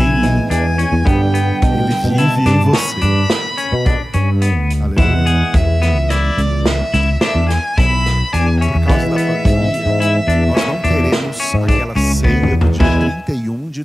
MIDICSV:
0, 0, Header, 1, 6, 480
1, 0, Start_track
1, 0, Tempo, 558140
1, 921, Time_signature, 7, 2, 24, 8
1, 11784, End_track
2, 0, Start_track
2, 0, Title_t, "Violin"
2, 0, Program_c, 0, 40
2, 0, Note_on_c, 0, 80, 87
2, 410, Note_off_c, 0, 80, 0
2, 444, Note_on_c, 0, 80, 87
2, 920, Note_on_c, 0, 79, 96
2, 932, Note_off_c, 0, 80, 0
2, 1399, Note_off_c, 0, 79, 0
2, 1405, Note_on_c, 0, 79, 94
2, 1851, Note_off_c, 0, 79, 0
2, 1887, Note_on_c, 0, 81, 89
2, 2362, Note_on_c, 0, 83, 115
2, 2375, Note_off_c, 0, 81, 0
2, 3805, Note_off_c, 0, 83, 0
2, 4293, Note_on_c, 0, 78, 95
2, 4775, Note_on_c, 0, 76, 95
2, 4788, Note_off_c, 0, 78, 0
2, 5252, Note_on_c, 0, 74, 91
2, 5265, Note_off_c, 0, 76, 0
2, 5737, Note_on_c, 0, 76, 92
2, 5750, Note_off_c, 0, 74, 0
2, 6209, Note_off_c, 0, 76, 0
2, 6215, Note_on_c, 0, 76, 102
2, 6435, Note_off_c, 0, 76, 0
2, 6451, Note_on_c, 0, 80, 94
2, 6688, Note_on_c, 0, 83, 112
2, 6701, Note_off_c, 0, 80, 0
2, 7163, Note_on_c, 0, 80, 101
2, 7176, Note_off_c, 0, 83, 0
2, 7398, Note_off_c, 0, 80, 0
2, 7403, Note_on_c, 0, 76, 103
2, 10487, Note_off_c, 0, 76, 0
2, 11001, Note_on_c, 0, 80, 88
2, 11224, Note_off_c, 0, 80, 0
2, 11784, End_track
3, 0, Start_track
3, 0, Title_t, "Clean electric guitar"
3, 0, Program_c, 1, 27
3, 0, Note_on_c, 1, 64, 75
3, 210, Note_off_c, 1, 64, 0
3, 432, Note_on_c, 1, 62, 67
3, 562, Note_off_c, 1, 62, 0
3, 674, Note_on_c, 1, 61, 67
3, 804, Note_off_c, 1, 61, 0
3, 909, Note_on_c, 1, 59, 75
3, 1040, Note_off_c, 1, 59, 0
3, 1152, Note_on_c, 1, 59, 72
3, 1410, Note_off_c, 1, 59, 0
3, 1879, Note_on_c, 1, 64, 76
3, 2008, Note_off_c, 1, 64, 0
3, 2115, Note_on_c, 1, 62, 76
3, 2245, Note_off_c, 1, 62, 0
3, 2358, Note_on_c, 1, 61, 69
3, 2487, Note_off_c, 1, 61, 0
3, 2595, Note_on_c, 1, 62, 76
3, 2853, Note_off_c, 1, 62, 0
3, 3075, Note_on_c, 1, 61, 76
3, 3206, Note_off_c, 1, 61, 0
3, 3322, Note_on_c, 1, 62, 75
3, 3451, Note_off_c, 1, 62, 0
3, 3560, Note_on_c, 1, 61, 74
3, 3690, Note_off_c, 1, 61, 0
3, 3799, Note_on_c, 1, 59, 74
3, 4057, Note_off_c, 1, 59, 0
3, 4280, Note_on_c, 1, 64, 78
3, 4409, Note_off_c, 1, 64, 0
3, 4527, Note_on_c, 1, 68, 76
3, 4783, Note_off_c, 1, 68, 0
3, 5003, Note_on_c, 1, 59, 75
3, 5132, Note_off_c, 1, 59, 0
3, 5248, Note_on_c, 1, 64, 83
3, 5504, Note_off_c, 1, 64, 0
3, 5965, Note_on_c, 1, 64, 67
3, 6094, Note_off_c, 1, 64, 0
3, 6203, Note_on_c, 1, 62, 74
3, 6460, Note_off_c, 1, 62, 0
3, 6686, Note_on_c, 1, 64, 79
3, 6942, Note_off_c, 1, 64, 0
3, 7163, Note_on_c, 1, 62, 80
3, 7292, Note_off_c, 1, 62, 0
3, 7406, Note_on_c, 1, 61, 67
3, 7535, Note_off_c, 1, 61, 0
3, 7634, Note_on_c, 1, 59, 78
3, 7766, Note_off_c, 1, 59, 0
3, 7881, Note_on_c, 1, 59, 74
3, 8138, Note_off_c, 1, 59, 0
3, 8603, Note_on_c, 1, 64, 75
3, 8732, Note_off_c, 1, 64, 0
3, 8840, Note_on_c, 1, 62, 86
3, 8970, Note_off_c, 1, 62, 0
3, 9074, Note_on_c, 1, 61, 84
3, 9205, Note_off_c, 1, 61, 0
3, 9320, Note_on_c, 1, 62, 78
3, 9576, Note_off_c, 1, 62, 0
3, 9802, Note_on_c, 1, 61, 72
3, 9930, Note_off_c, 1, 61, 0
3, 10047, Note_on_c, 1, 62, 87
3, 10174, Note_off_c, 1, 62, 0
3, 10287, Note_on_c, 1, 61, 76
3, 10414, Note_off_c, 1, 61, 0
3, 10529, Note_on_c, 1, 59, 81
3, 10783, Note_off_c, 1, 59, 0
3, 11012, Note_on_c, 1, 64, 65
3, 11230, Note_off_c, 1, 64, 0
3, 11784, End_track
4, 0, Start_track
4, 0, Title_t, "Hollow-body jazz guitar"
4, 0, Program_c, 2, 26
4, 195, Note_on_c, 2, 52, 42
4, 200, Note_on_c, 2, 56, 40
4, 200, Note_on_c, 2, 59, 39
4, 203, Note_on_c, 2, 64, 48
4, 897, Note_off_c, 2, 59, 0
4, 898, Note_off_c, 2, 52, 0
4, 901, Note_on_c, 2, 50, 65
4, 903, Note_off_c, 2, 56, 0
4, 907, Note_on_c, 2, 55, 65
4, 909, Note_off_c, 2, 64, 0
4, 909, Note_on_c, 2, 59, 58
4, 912, Note_on_c, 2, 62, 73
4, 4242, Note_off_c, 2, 50, 0
4, 4245, Note_off_c, 2, 55, 0
4, 4246, Note_off_c, 2, 59, 0
4, 4248, Note_off_c, 2, 62, 0
4, 4271, Note_on_c, 2, 52, 66
4, 4279, Note_on_c, 2, 56, 64
4, 4283, Note_on_c, 2, 59, 62
4, 4284, Note_on_c, 2, 64, 75
4, 7606, Note_off_c, 2, 52, 0
4, 7611, Note_off_c, 2, 56, 0
4, 7613, Note_off_c, 2, 59, 0
4, 7613, Note_off_c, 2, 64, 0
4, 7641, Note_on_c, 2, 52, 68
4, 7647, Note_on_c, 2, 56, 66
4, 7648, Note_on_c, 2, 59, 64
4, 7651, Note_on_c, 2, 64, 84
4, 10965, Note_off_c, 2, 52, 0
4, 10967, Note_off_c, 2, 59, 0
4, 10969, Note_off_c, 2, 56, 0
4, 10970, Note_off_c, 2, 64, 0
4, 11005, Note_on_c, 2, 52, 85
4, 11008, Note_on_c, 2, 56, 74
4, 11009, Note_on_c, 2, 59, 72
4, 11015, Note_on_c, 2, 64, 101
4, 11227, Note_off_c, 2, 59, 0
4, 11228, Note_off_c, 2, 52, 0
4, 11228, Note_off_c, 2, 56, 0
4, 11228, Note_off_c, 2, 64, 0
4, 11784, End_track
5, 0, Start_track
5, 0, Title_t, "Fretless electric bass"
5, 0, Program_c, 3, 35
5, 0, Note_on_c, 3, 35, 74
5, 328, Note_off_c, 3, 35, 0
5, 436, Note_on_c, 3, 40, 83
5, 714, Note_off_c, 3, 40, 0
5, 788, Note_on_c, 3, 40, 83
5, 886, Note_off_c, 3, 40, 0
5, 918, Note_on_c, 3, 43, 90
5, 1289, Note_off_c, 3, 43, 0
5, 1396, Note_on_c, 3, 47, 86
5, 1583, Note_off_c, 3, 47, 0
5, 1752, Note_on_c, 3, 47, 84
5, 2033, Note_off_c, 3, 47, 0
5, 2111, Note_on_c, 3, 43, 70
5, 2301, Note_off_c, 3, 43, 0
5, 2600, Note_on_c, 3, 43, 83
5, 2786, Note_off_c, 3, 43, 0
5, 3200, Note_on_c, 3, 47, 90
5, 3387, Note_off_c, 3, 47, 0
5, 3563, Note_on_c, 3, 43, 90
5, 3924, Note_off_c, 3, 43, 0
5, 3924, Note_on_c, 3, 38, 75
5, 4202, Note_off_c, 3, 38, 0
5, 4285, Note_on_c, 3, 40, 98
5, 4655, Note_off_c, 3, 40, 0
5, 4768, Note_on_c, 3, 40, 92
5, 5124, Note_off_c, 3, 40, 0
5, 5124, Note_on_c, 3, 37, 78
5, 5402, Note_off_c, 3, 37, 0
5, 5481, Note_on_c, 3, 37, 68
5, 5853, Note_off_c, 3, 37, 0
5, 5963, Note_on_c, 3, 37, 91
5, 6150, Note_off_c, 3, 37, 0
5, 6318, Note_on_c, 3, 40, 79
5, 6506, Note_off_c, 3, 40, 0
5, 6689, Note_on_c, 3, 35, 86
5, 7057, Note_off_c, 3, 35, 0
5, 7169, Note_on_c, 3, 40, 97
5, 7445, Note_off_c, 3, 40, 0
5, 7522, Note_on_c, 3, 40, 86
5, 7617, Note_off_c, 3, 40, 0
5, 7647, Note_on_c, 3, 52, 96
5, 8016, Note_off_c, 3, 52, 0
5, 8127, Note_on_c, 3, 44, 105
5, 8312, Note_off_c, 3, 44, 0
5, 8476, Note_on_c, 3, 44, 99
5, 8757, Note_off_c, 3, 44, 0
5, 8834, Note_on_c, 3, 40, 86
5, 9023, Note_off_c, 3, 40, 0
5, 9325, Note_on_c, 3, 40, 91
5, 9510, Note_off_c, 3, 40, 0
5, 9921, Note_on_c, 3, 44, 92
5, 10107, Note_off_c, 3, 44, 0
5, 10281, Note_on_c, 3, 37, 85
5, 10498, Note_off_c, 3, 37, 0
5, 10530, Note_on_c, 3, 38, 89
5, 10743, Note_off_c, 3, 38, 0
5, 10762, Note_on_c, 3, 40, 84
5, 10978, Note_off_c, 3, 40, 0
5, 11009, Note_on_c, 3, 40, 85
5, 11229, Note_off_c, 3, 40, 0
5, 11784, End_track
6, 0, Start_track
6, 0, Title_t, "Drums"
6, 198, Note_on_c, 9, 42, 61
6, 284, Note_off_c, 9, 42, 0
6, 438, Note_on_c, 9, 42, 80
6, 524, Note_off_c, 9, 42, 0
6, 679, Note_on_c, 9, 42, 60
6, 765, Note_off_c, 9, 42, 0
6, 916, Note_on_c, 9, 42, 69
6, 918, Note_on_c, 9, 36, 101
6, 1002, Note_off_c, 9, 42, 0
6, 1004, Note_off_c, 9, 36, 0
6, 1159, Note_on_c, 9, 42, 64
6, 1245, Note_off_c, 9, 42, 0
6, 1393, Note_on_c, 9, 42, 75
6, 1397, Note_on_c, 9, 36, 93
6, 1479, Note_off_c, 9, 42, 0
6, 1483, Note_off_c, 9, 36, 0
6, 1636, Note_on_c, 9, 38, 31
6, 1636, Note_on_c, 9, 42, 49
6, 1722, Note_off_c, 9, 38, 0
6, 1722, Note_off_c, 9, 42, 0
6, 1874, Note_on_c, 9, 42, 79
6, 1960, Note_off_c, 9, 42, 0
6, 2113, Note_on_c, 9, 38, 34
6, 2113, Note_on_c, 9, 42, 55
6, 2199, Note_off_c, 9, 38, 0
6, 2199, Note_off_c, 9, 42, 0
6, 2350, Note_on_c, 9, 38, 86
6, 2350, Note_on_c, 9, 42, 75
6, 2436, Note_off_c, 9, 38, 0
6, 2436, Note_off_c, 9, 42, 0
6, 2591, Note_on_c, 9, 42, 57
6, 2677, Note_off_c, 9, 42, 0
6, 2836, Note_on_c, 9, 38, 92
6, 2836, Note_on_c, 9, 42, 75
6, 2922, Note_off_c, 9, 38, 0
6, 2922, Note_off_c, 9, 42, 0
6, 3077, Note_on_c, 9, 42, 62
6, 3163, Note_off_c, 9, 42, 0
6, 3318, Note_on_c, 9, 42, 69
6, 3322, Note_on_c, 9, 36, 103
6, 3404, Note_off_c, 9, 42, 0
6, 3408, Note_off_c, 9, 36, 0
6, 3555, Note_on_c, 9, 42, 56
6, 3641, Note_off_c, 9, 42, 0
6, 3798, Note_on_c, 9, 42, 83
6, 3884, Note_off_c, 9, 42, 0
6, 4044, Note_on_c, 9, 42, 64
6, 4130, Note_off_c, 9, 42, 0
6, 4279, Note_on_c, 9, 42, 72
6, 4284, Note_on_c, 9, 36, 104
6, 4365, Note_off_c, 9, 42, 0
6, 4370, Note_off_c, 9, 36, 0
6, 4528, Note_on_c, 9, 42, 66
6, 4614, Note_off_c, 9, 42, 0
6, 4762, Note_on_c, 9, 42, 84
6, 4765, Note_on_c, 9, 36, 105
6, 4848, Note_off_c, 9, 42, 0
6, 4851, Note_off_c, 9, 36, 0
6, 5008, Note_on_c, 9, 38, 31
6, 5008, Note_on_c, 9, 42, 50
6, 5094, Note_off_c, 9, 38, 0
6, 5094, Note_off_c, 9, 42, 0
6, 5247, Note_on_c, 9, 38, 35
6, 5247, Note_on_c, 9, 42, 80
6, 5333, Note_off_c, 9, 38, 0
6, 5333, Note_off_c, 9, 42, 0
6, 5488, Note_on_c, 9, 42, 58
6, 5574, Note_off_c, 9, 42, 0
6, 5724, Note_on_c, 9, 38, 92
6, 5724, Note_on_c, 9, 42, 64
6, 5810, Note_off_c, 9, 38, 0
6, 5810, Note_off_c, 9, 42, 0
6, 5966, Note_on_c, 9, 38, 29
6, 5966, Note_on_c, 9, 42, 56
6, 6052, Note_off_c, 9, 38, 0
6, 6052, Note_off_c, 9, 42, 0
6, 6201, Note_on_c, 9, 38, 96
6, 6201, Note_on_c, 9, 42, 78
6, 6287, Note_off_c, 9, 38, 0
6, 6287, Note_off_c, 9, 42, 0
6, 6452, Note_on_c, 9, 38, 32
6, 6452, Note_on_c, 9, 42, 65
6, 6538, Note_off_c, 9, 38, 0
6, 6538, Note_off_c, 9, 42, 0
6, 6689, Note_on_c, 9, 36, 104
6, 6692, Note_on_c, 9, 38, 29
6, 6692, Note_on_c, 9, 42, 76
6, 6775, Note_off_c, 9, 36, 0
6, 6778, Note_off_c, 9, 38, 0
6, 6778, Note_off_c, 9, 42, 0
6, 6933, Note_on_c, 9, 38, 34
6, 6933, Note_on_c, 9, 42, 58
6, 7019, Note_off_c, 9, 38, 0
6, 7019, Note_off_c, 9, 42, 0
6, 7171, Note_on_c, 9, 42, 77
6, 7257, Note_off_c, 9, 42, 0
6, 7413, Note_on_c, 9, 42, 63
6, 7499, Note_off_c, 9, 42, 0
6, 7650, Note_on_c, 9, 36, 100
6, 7651, Note_on_c, 9, 42, 80
6, 7736, Note_off_c, 9, 36, 0
6, 7737, Note_off_c, 9, 42, 0
6, 7893, Note_on_c, 9, 42, 68
6, 7979, Note_off_c, 9, 42, 0
6, 8129, Note_on_c, 9, 36, 101
6, 8130, Note_on_c, 9, 42, 84
6, 8215, Note_off_c, 9, 36, 0
6, 8216, Note_off_c, 9, 42, 0
6, 8373, Note_on_c, 9, 42, 64
6, 8459, Note_off_c, 9, 42, 0
6, 8613, Note_on_c, 9, 42, 84
6, 8699, Note_off_c, 9, 42, 0
6, 8852, Note_on_c, 9, 42, 63
6, 8938, Note_off_c, 9, 42, 0
6, 9087, Note_on_c, 9, 38, 98
6, 9087, Note_on_c, 9, 42, 81
6, 9173, Note_off_c, 9, 38, 0
6, 9173, Note_off_c, 9, 42, 0
6, 9325, Note_on_c, 9, 42, 54
6, 9411, Note_off_c, 9, 42, 0
6, 9567, Note_on_c, 9, 38, 98
6, 9567, Note_on_c, 9, 42, 71
6, 9653, Note_off_c, 9, 38, 0
6, 9653, Note_off_c, 9, 42, 0
6, 9816, Note_on_c, 9, 42, 57
6, 9902, Note_off_c, 9, 42, 0
6, 10050, Note_on_c, 9, 36, 100
6, 10050, Note_on_c, 9, 42, 76
6, 10136, Note_off_c, 9, 36, 0
6, 10136, Note_off_c, 9, 42, 0
6, 10296, Note_on_c, 9, 42, 56
6, 10382, Note_off_c, 9, 42, 0
6, 10530, Note_on_c, 9, 36, 61
6, 10616, Note_off_c, 9, 36, 0
6, 10692, Note_on_c, 9, 45, 70
6, 10778, Note_off_c, 9, 45, 0
6, 10847, Note_on_c, 9, 43, 103
6, 10933, Note_off_c, 9, 43, 0
6, 11010, Note_on_c, 9, 36, 103
6, 11012, Note_on_c, 9, 43, 88
6, 11012, Note_on_c, 9, 49, 80
6, 11096, Note_off_c, 9, 36, 0
6, 11098, Note_off_c, 9, 43, 0
6, 11098, Note_off_c, 9, 49, 0
6, 11784, End_track
0, 0, End_of_file